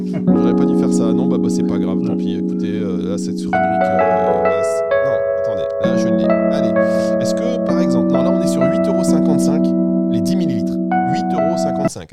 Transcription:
0.00 0.25 F#3 medium
0.00 0.26 B3 medium
0.00 0.27 D4 medium
0.00 0.28 F#4 medium
0.00 0.29 G#4 medium
0.27 3.95 F#3 medium
0.27 3.96 B3 medium
0.32 3.97 C#4 medium
0.32 3.98 E4 medium
0.32 3.06 G#4 medium
3.53 3.79 E5 medium
3.53 3.80 F#5 loud
3.81 3.99 C#5 medium
3.81 3.98 E5 medium
3.81 3.99 F#5 medium
3.99 4.26 A4 medium
3.99 4.26 C#5 medium
3.99 4.44 E5 medium
3.99 4.43 G#5 medium
4.27 4.71 G#4 medium
4.27 4.71 B4 medium
4.45 4.66 E5 medium
4.91 5.82 C#5 medium
5.84 6.49 F#3 medium
5.84 6.49 A3 medium
5.84 6.50 E4 medium
5.84 6.26 C#5 medium
6.24 6.31 D#5 medium
6.30 6.78 E5 loud
6.76 7.72 C#5 medium
7.69 8.34 F#3 medium
7.69 8.34 B3 soft
7.69 8.34 E4 medium
7.69 8.17 D5 medium
8.15 8.60 E5 medium
8.61 10.42 E5 medium
9.08 9.50 F#3 medium
9.08 9.50 B3 soft
9.08 9.51 E4 medium
10.92 11.40 F#5 medium
11.38 11.59 E5 medium
11.85 11.88 E5 medium

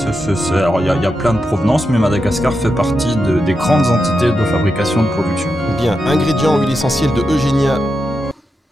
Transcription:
0.00 0.18 F4 medium
0.13 0.30 D#2 medium
0.13 0.30 D#3 medium
0.33 0.58 F2 medium
0.33 0.58 F3 medium
0.33 0.58 D#4 medium
0.73 0.98 C#2 medium
0.73 0.98 C#3 medium
0.73 0.90 F4 medium
0.93 1.10 F#4 medium
1.13 1.38 C2 medium
1.13 1.39 C3 medium
1.13 1.31 F4 medium
1.33 1.51 D#4 medium
1.54 1.79 D#2 medium
1.54 1.79 D#3 medium
1.54 1.71 C#4 medium
1.74 1.91 C4 medium
1.94 2.11 C#2 medium
1.94 2.11 C#3 medium
1.94 2.64 A#3 medium
2.14 2.32 B1 medium
2.14 2.32 B2 medium
2.34 2.52 A#1 medium
2.34 2.52 A#2 medium
2.55 2.72 B1 medium
2.55 2.72 B2 medium
2.75 3.00 C#2 medium
2.75 3.00 C#3 medium
2.75 2.92 C#4 medium
2.95 3.12 D#4 medium
3.15 3.40 D#2 medium
3.15 3.40 D#3 medium
3.15 3.33 F4 medium
3.36 3.53 C#4 medium
3.56 3.81 F#2 medium
3.56 3.80 F#3 loud
3.56 3.81 A#3 medium
3.56 4.25 D#5 medium
3.95 4.20 F2 medium
3.95 4.20 F3 medium
3.95 4.13 C4 medium
4.15 4.33 C#4 medium
4.35 4.60 D#2 medium
4.35 4.60 D#3 medium
4.35 4.60 F4 medium
4.35 4.61 A#4 medium
4.76 5.01 F#2 medium
4.76 5.01 F#3 medium
4.76 5.01 D#4 medium
4.76 4.93 C5 medium
4.96 5.83 C#5 medium
5.16 5.33 F2 medium
5.16 5.33 F3 medium
5.16 5.41 C#4 medium
5.36 5.54 D#2 medium
5.36 5.54 D#3 medium
5.57 5.74 C#2 medium
5.57 5.74 C#3 medium
5.57 5.82 F4 medium
5.77 5.94 F2 medium
5.77 5.94 F3 medium
5.98 6.23 F#2 medium
5.98 6.23 F#3 medium
5.98 6.23 D#4 medium
5.98 6.68 D#5 medium
6.39 6.63 G#2 medium
6.39 6.64 G#3 medium
6.39 6.56 C#4 medium
6.58 6.76 C4 medium
6.79 8.31 C#2 medium
6.79 8.31 C#3 medium
6.79 7.49 A#3 medium
6.79 8.31 C#5 medium
7.60 7.86 G#3 medium
8.01 8.18 A#3 soft
8.21 8.31 C4 soft

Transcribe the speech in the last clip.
Il y a, plein de provenances, mais Madagascar fait partie de- des grandes entités de fabrication de production. Bien. Ingrédients huile essentielle de Eugenia